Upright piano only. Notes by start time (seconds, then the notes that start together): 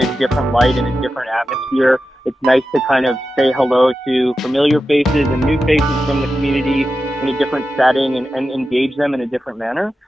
1.48 C#6
1.53 D6
2.44 B5
2.76 A5
3.06 F#5
3.38 F#5
5.81 D6 F#6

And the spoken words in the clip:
a different light, in a different atmosphere. It's nice to kind of say hello to familiar faces and new faces from the community in a different setting and, and engage them in a different manner.